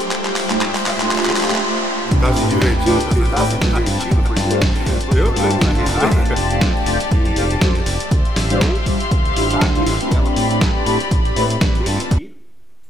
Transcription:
Already playing: G5, riser
0.00 closed hi-hat
0.11 D2 F4 C5 E5, clap, closed hi-hat
0.25 clap, closed hi-hat
0.36 A1, clap, open hi-hat
0.50 A3 D4 F4 G4 C5, clap, closed hi-hat
0.61 D2, clap, closed hi-hat
0.75 clap, closed hi-hat
0.86 A1, clap, open hi-hat
1.00 A3 D4 F4 G4 C5, clap, closed hi-hat
1.11 D2 A3 D4 F4 G4 C5, clap, closed hi-hat
1.18 clap
1.25 clap, closed hi-hat
1.31 clap
1.36 A1 A3 D4 F4 G4 C5, clap, open hi-hat
1.43 clap
1.50 clap, closed hi-hat
1.56 clap
2.11 A1 A3 C4 D4 G4 B4 G5, kick, closed hi-hat, sub drop
2.25 closed hi-hat
2.36 A2, open hi-hat
2.50 A3 C4 D4 G4 B4, closed hi-hat
2.61 A1, kick, snare, closed hi-hat
2.86 A2 A3 C4 D4 G4 B4, open hi-hat
3.00 closed hi-hat
3.11 A1, kick, closed hi-hat
3.25 closed hi-hat
3.36 A2 A3 C4 D4 G4 B4, open hi-hat
3.50 closed hi-hat
3.61 A1 A3 C4 D4 G4 B4, kick, snare, closed hi-hat
3.76 closed hi-hat
3.86 G2 F4 A5, open hi-hat
4.01 closed hi-hat
4.11 G1, kick, closed hi-hat
4.25 muted fingered electric bass stroke, closed hi-hat
4.36 G2, snare, open hi-hat
4.50 A3 D4 F4 G4 C5, closed hi-hat
4.61 G1, kick, snare, closed hi-hat
4.76 closed hi-hat
4.86 G2 A3 D4 F4 G4 C5, kick, open hi-hat
5.01 closed hi-hat
5.11 G1, kick, closed hi-hat
5.26 closed hi-hat
5.36 G2 A3 D4 F4 G4 C5, open hi-hat
5.50 A3 D4 F4 G4 C5, closed hi-hat
5.61 G1, kick, snare, closed hi-hat
5.75 A3 D4 F4 G4 C5, closed hi-hat
5.86 F1 G4 D5, open hi-hat
6.00 A3 D4 F4 G4 C5, closed hi-hat
6.11 F2, kick, closed hi-hat
6.26 closed hi-hat
6.36 F1, open hi-hat
6.50 A3 D4 F4 G4 C5, closed hi-hat
6.61 F2, kick, snare, closed hi-hat
6.86 F1 A3 D4 F4 G4 C5, open hi-hat
7.00 closed hi-hat
7.11 F2, kick, closed hi-hat
7.25 closed hi-hat
7.36 F1 A3 D4 F4 G4 C5, open hi-hat
7.51 closed hi-hat
7.61 F2 A3 D4 F4 G4 C5, kick, snare, closed hi-hat
7.75 closed hi-hat
7.86 F1, open hi-hat
8.00 closed hi-hat
8.11 D2 G4 E5 F5 C6, kick, closed hi-hat
8.25 muted fingered electric bass stroke, closed hi-hat
8.36 A1, snare, open hi-hat
8.50 G3 D4 E4 F4 C5, closed hi-hat
8.61 D2, kick, snare, closed hi-hat
8.75 closed hi-hat
8.86 A1 G3 D4 E4 F4 C5, kick, open hi-hat
9.00 closed hi-hat
9.11 D2, kick, closed hi-hat
9.25 closed hi-hat
9.36 A1 G3 D4 E4 F4 C5, open hi-hat
9.50 G3 D4 E4 F4 C5, closed hi-hat
9.61 D2, kick, snare, closed hi-hat
9.75 G3 D4 E4 F4 C5, closed hi-hat
9.86 A1, open hi-hat
10.00 A3 C4 D4 G4 B4, closed hi-hat
10.11 A1 C4 G4 D5 B5, kick, closed hi-hat
10.26 closed hi-hat
10.36 A2, open hi-hat
10.50 A3 C4 D4 G4 B4, closed hi-hat
10.61 A1, kick, snare, closed hi-hat
10.86 A2 A3 C4 D4 G4 B4, open hi-hat
11.00 closed hi-hat
11.11 A1, kick, closed hi-hat
11.25 closed hi-hat
11.36 A2 A3 C4 D4 G4 B4, open hi-hat
11.50 closed hi-hat
11.61 A1 A3 C4 D4 G4 B4, kick, snare, closed hi-hat
11.75 closed hi-hat
11.86 G2 F4 A5, open hi-hat
12.00 closed hi-hat
12.11 G1, kick, closed hi-hat

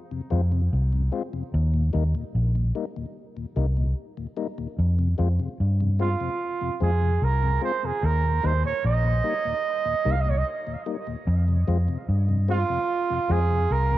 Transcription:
0.11 F2 C3
0.30 F2 G#3 C4 F4
0.52 F2 C3
0.73 C2
0.93 F2 C3
1.12 G#3 C4 F4
1.33 F2 C3
1.54 D#2
1.74 D#2 A#2
1.93 D#2 G3 A#3 D#4
2.15 D#2 A#2
2.35 A#1
2.55 D#2 A#2
2.75 G3 A#3 D#4
2.96 D#2 A#2
3.36 D#2 A#2
3.56 C2 G3 A#3 D#4
3.77 D#2 A#2
4.17 D#2 A#2
4.37 G3 A#3 D#4
4.58 D#2 A#2
4.79 F2
4.99 F2 C3
5.18 F2 G#3 C4 F4
5.39 F2 C3
5.60 G2
5.80 F2 C3
5.99 G#3 C4 F4
6.20 F2 C3
6.61 F2 C3
6.81 F2 G#3 C4 F4 G#4
7.02 F2 C3
7.22 C2 A#4
7.43 F2 C3
7.62 G#3 C4 F4 C5
7.83 F2 C3 G#4
8.03 D#2 A#4
8.24 D#2 A#2
8.43 D#2 G3 A#3 D#4 C5
8.64 D#2 A#2 C#5
8.84 A#1 D#5
9.04 D#2 A#2
9.24 G3 A#3 D#4
9.45 D#2 A#2
9.85 D#2 A#2
10.05 C2 G3 A#3 D#4
10.11 F5
10.21 D#5
10.26 D#2 A#2 C#5
10.38 D#5
10.67 D#2 A#2
10.86 G3 A#3 D#4
11.07 D#2 A#2
11.27 F2
11.48 F2 C3
11.67 F2 G#3 C4 F4
11.88 F2 C3
12.09 G2
12.29 F2 C3
12.48 G#3 C4 F4
12.70 F2 C3
13.10 F2 C3
13.29 F2 G#3 C4 F4 G#4
13.51 F2 C3
13.70 C2 A#4
13.91 F2 C3

